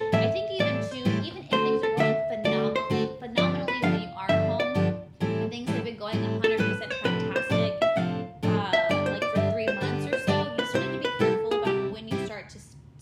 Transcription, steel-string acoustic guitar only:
0.12 0.25 A2 medium
0.12 0.25 E3 medium
0.12 0.25 G3 medium
0.12 0.25 C4 medium
0.12 0.25 E4 medium
0.12 0.25 A4 medium
0.59 0.82 A2 medium
0.59 0.82 E3 medium
0.59 0.82 G3 medium
0.59 0.82 C4 medium
0.59 0.82 E4 medium
0.59 0.83 A4 medium
1.05 1.17 A2 medium
1.05 1.17 E3 medium
1.05 1.17 G3 medium
1.05 1.18 C4 medium
1.05 1.18 E4 medium
1.05 1.18 A4 medium
1.51 1.74 D3 medium
1.51 1.74 A3 medium
1.51 1.75 C4 medium
1.51 1.74 F#4 medium
1.51 1.75 A4 medium
1.97 2.09 D3 medium
1.97 2.10 A3 medium
1.97 2.10 C4 medium
1.97 2.10 F#4 medium
1.97 2.10 A4 medium
2.44 2.67 D3 medium
2.44 2.67 A3 medium
2.44 2.67 C4 medium
2.44 2.67 F#4 medium
2.44 2.67 A4 medium
2.90 3.02 D3 medium
2.90 3.02 A3 medium
2.90 3.02 C4 medium
2.90 3.02 F#4 medium
2.90 3.03 A4 medium
3.37 3.59 G2 medium
3.37 3.59 D3 soft
3.37 3.59 F3 medium
3.37 3.60 B3 medium
3.37 3.60 D4 medium
3.37 3.60 G4 medium
3.82 3.94 G2 medium
3.82 3.94 D3 medium
3.82 3.94 F3 medium
3.82 3.95 B3 medium
3.82 3.95 D4 medium
3.82 3.95 G4 medium
4.29 4.51 G2 medium
4.29 4.51 D3 medium
4.29 4.52 F3 medium
4.29 4.52 B3 medium
4.29 4.52 D4 medium
4.29 4.52 G4 medium
4.74 4.86 G2 medium
4.74 4.87 D3 medium
4.74 4.87 F3 medium
4.74 4.87 B3 medium
4.74 4.87 D4 medium
4.74 4.87 G4 medium
5.20 5.43 A2 medium
5.20 5.43 E3 medium
5.20 5.44 G3 medium
5.20 5.44 C4 medium
5.20 5.44 E4 medium
5.20 5.44 A4 medium
5.67 5.79 A2 medium
5.67 5.79 E3 medium
5.67 5.79 G3 medium
5.67 5.79 C4 medium
5.67 5.79 E4 medium
5.67 5.79 A4 medium
6.12 6.35 A2 medium
6.12 6.35 E3 medium
6.12 6.35 G3 medium
6.12 6.36 C4 medium
6.12 6.36 E4 medium
6.12 6.36 A4 medium
6.57 6.70 A2 medium
6.57 6.70 E3 medium
6.57 6.70 G3 medium
6.57 6.71 C4 medium
6.57 6.71 E4 medium
6.57 6.71 A4 medium
7.04 7.27 A2 medium
7.04 7.27 C3 medium
7.04 7.28 F3 medium
7.04 7.28 C4 medium
7.04 7.28 D4 medium
7.04 7.28 A4 medium
7.49 7.62 A2 medium
7.49 7.62 C3 medium
7.49 7.63 F3 medium
7.49 7.63 C4 medium
7.49 7.63 D4 medium
7.49 7.63 A4 medium
7.96 8.19 A2 medium
7.96 8.19 C3 medium
7.96 8.20 F3 medium
7.96 8.20 C4 medium
7.96 8.20 D4 medium
7.96 8.20 A4 medium
8.43 8.55 A2 medium
8.43 8.55 C3 medium
8.43 8.55 F3 medium
8.43 8.55 C4 medium
8.43 8.55 D4 medium
8.43 8.55 A4 medium
8.89 9.12 G2 medium
8.89 9.12 D3 medium
8.89 9.12 G3 medium
8.89 9.12 B3 medium
8.89 9.12 D4 medium
8.89 9.13 G4 medium
9.35 9.47 G2 medium
9.35 9.47 D3 medium
9.35 9.47 G3 medium
9.35 9.48 B3 medium
9.35 9.48 D4 medium
9.35 9.48 G4 medium
9.81 10.04 G2 medium
9.81 10.04 D3 medium
9.81 10.04 G3 medium
9.81 10.04 B3 medium
9.81 10.04 D4 medium
9.81 10.05 G4 medium
10.27 10.39 G2 medium
10.27 10.39 D3 medium
10.27 10.40 G3 medium
10.27 10.40 B3 medium
10.27 10.40 D4 medium
10.27 10.40 G4 medium
10.73 10.96 C3 medium
10.73 10.97 G3 medium
10.73 10.97 C4 medium
10.73 10.97 E4 medium
10.73 10.97 G4 medium
11.19 11.32 C3 medium
11.19 11.32 G3 medium
11.19 11.32 C4 medium
11.19 11.32 E4 medium
11.19 11.32 G4 medium
11.65 11.88 C3 medium
11.65 11.88 G3 medium
11.65 11.89 C4 medium
11.65 11.89 E4 medium
11.65 11.89 G4 medium
12.11 12.24 C3 medium
12.11 12.24 G3 medium
12.11 12.24 C4 medium
12.11 12.24 E4 medium
12.11 12.24 G4 medium

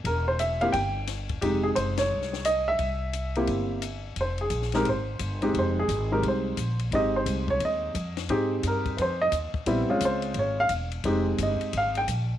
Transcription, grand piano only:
0.06 0.29 A#4 medium
0.28 0.39 C5 medium
0.40 0.62 E5 medium
0.61 0.73 A#3 medium
0.61 0.73 C4 soft
0.61 0.73 E4 medium
0.61 0.73 G4 medium
0.61 0.66 F5 medium
0.72 1.05 G5 medium
1.41 2.39 C3 medium
1.41 2.39 G#3 medium
1.41 2.39 D#4 medium
1.41 1.65 G4 medium
1.63 1.68 G#4 medium
1.75 1.99 C5 medium
1.99 2.47 C#5 medium
2.45 2.66 D#5 medium
2.68 4.01 E5 loud
3.37 3.81 A#3 medium
3.37 3.81 C4 medium
3.37 3.81 E4 medium
3.37 3.81 G4 medium
4.21 4.41 C5 medium
4.41 4.72 G#4 medium
4.74 4.85 G#3 medium
4.74 4.85 C4 medium
4.74 4.86 D#4 medium
4.74 4.86 G4 medium
4.74 4.86 A#4 medium
4.89 5.40 C5 medium
5.42 5.87 G#3 medium
5.42 5.87 C4 medium
5.42 5.87 D#4 medium
5.42 5.87 G4 medium
5.59 5.78 C5 medium
5.79 6.10 G#4 medium
6.12 6.56 G#3 medium
6.12 6.56 C4 medium
6.12 6.56 D#4 soft
6.12 6.56 G4 medium
6.12 6.24 A#4 medium
6.28 6.78 C5 medium
6.93 7.88 G#3 medium
6.93 7.88 C4 medium
6.93 7.88 D#4 medium
6.93 7.89 G4 medium
6.93 7.15 D#5 medium
7.16 7.47 C5 medium
7.50 7.61 C#5 medium
7.65 8.16 D#5 medium
8.30 9.26 C4 medium
8.30 9.26 D#4 medium
8.30 9.26 G4 medium
8.30 9.25 G#4 medium
8.67 8.98 A#4 medium
8.97 8.99 B4 medium
9.02 9.22 C5 medium
9.21 9.33 D#5 medium
9.67 9.87 G3 medium
9.67 9.87 B3 medium
9.67 9.87 C4 medium
9.67 9.87 E4 medium
9.90 10.63 G#3 medium
9.90 10.63 C4 medium
9.90 10.63 C#4 medium
9.90 10.63 F4 medium
10.05 10.36 C5 medium
10.39 10.59 C#5 medium
10.60 10.71 F5 loud
11.05 12.01 G#3 medium
11.05 12.01 C4 medium
11.05 12.01 D#4 medium
11.05 12.01 G4 medium
11.43 11.73 D#5 medium
11.77 11.97 F5 medium
11.97 12.04 G5 medium

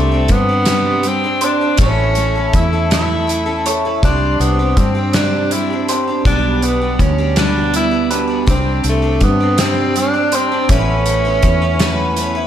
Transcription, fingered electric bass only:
0.00 0.27 C2 medium
0.30 1.75 G2 medium
1.79 2.50 A1 medium
2.54 3.99 E2 medium
4.03 4.37 C2 loud
4.40 4.74 C2 medium
4.77 6.22 G2 medium
6.25 6.96 B1 medium
6.99 8.44 D2 medium
8.47 8.81 C2 loud
8.84 9.18 C2 medium
9.21 10.66 G2 medium
10.69 11.40 A1 medium
11.43 12.46 E2 loud

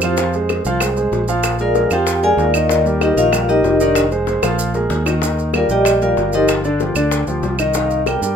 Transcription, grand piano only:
0.03 0.16 F3 medium
0.03 0.16 F4 medium
0.03 0.16 F5 medium
0.18 0.31 F3 medium
0.18 0.31 F4 medium
0.18 0.31 F5 medium
0.35 0.60 G#3 medium
0.35 0.60 G#4 medium
0.35 0.61 C5 medium
0.66 0.79 F3 medium
0.66 0.79 F4 medium
0.66 0.79 F5 medium
0.82 0.94 G#3 medium
0.82 0.94 G#4 medium
0.82 0.95 C5 medium
0.97 1.23 G#3 medium
0.97 1.23 G#4 medium
0.97 1.23 C5 medium
1.28 1.54 F3 medium
1.28 1.54 F4 medium
1.28 1.55 F5 medium
1.60 1.73 G#3 medium
1.60 1.73 G#4 medium
1.60 1.73 A#4 medium
1.76 1.89 G#3 medium
1.76 1.89 G#4 medium
1.76 1.89 A#4 medium
1.91 2.17 F3 medium
1.91 2.17 F4 medium
1.91 2.18 F5 medium
2.23 2.49 G#3 medium
2.23 2.49 G#4 medium
2.23 2.49 A#4 medium
2.54 2.67 D#3 medium
2.54 2.67 D#4 medium
2.54 2.68 D#5 medium
2.70 2.83 D#3 medium
2.70 2.83 D#4 medium
2.70 2.83 D#5 medium
2.86 3.12 G3 medium
2.86 3.12 G4 medium
2.86 3.12 A#4 medium
3.17 3.30 D#3 medium
3.17 3.30 D#4 medium
3.17 3.30 D#5 medium
3.32 3.46 G3 medium
3.32 3.46 G4 medium
3.32 3.46 A#4 medium
3.49 3.75 G3 medium
3.49 3.75 G4 medium
3.49 3.75 A#4 medium
3.81 4.06 D#3 medium
3.81 4.06 D#4 medium
3.81 4.06 D#5 medium
4.12 4.25 G#3 medium
4.12 4.25 G#4 medium
4.12 4.25 C5 medium
4.27 4.40 G#3 medium
4.27 4.41 G#4 medium
4.27 4.41 C5 medium
4.43 4.69 F3 medium
4.43 4.69 F4 medium
4.43 4.70 F5 medium
4.75 5.01 G#3 medium
4.75 5.01 G#4 medium
4.75 5.01 A#4 medium
5.06 5.19 D#3 medium
5.06 5.20 D#4 medium
5.06 5.20 D#5 medium
5.23 5.48 D#3 medium
5.23 5.48 D#4 medium
5.23 5.49 D#5 medium
5.54 5.67 G3 medium
5.54 5.67 G4 medium
5.54 5.67 A#4 medium
5.71 5.96 G3 medium
5.71 5.96 G4 medium
5.71 5.96 A#4 medium
6.02 6.27 G3 medium
6.02 6.28 G4 medium
6.02 6.28 A#4 medium
6.34 6.59 F3 medium
6.34 6.60 F4 medium
6.34 6.60 G4 medium
6.65 6.77 D3 medium
6.65 6.77 D4 medium
6.65 6.78 D5 medium
6.81 6.94 F3 medium
6.81 6.94 F4 medium
6.81 6.94 G4 medium
6.96 7.22 D3 medium
6.96 7.22 D4 medium
6.96 7.22 D5 medium
7.27 7.53 F3 medium
7.27 7.54 F4 medium
7.27 7.54 G4 medium
7.59 7.72 D#3 medium
7.59 7.72 D#4 medium
7.59 7.72 D#5 medium
7.75 8.01 D#3 medium
7.75 8.01 D#4 medium
7.75 8.01 D#5 medium
8.06 8.19 G3 medium
8.06 8.19 G4 medium
8.06 8.20 A#4 medium
8.22 8.35 G3 medium
8.22 8.35 G4 medium
8.22 8.35 A#4 medium

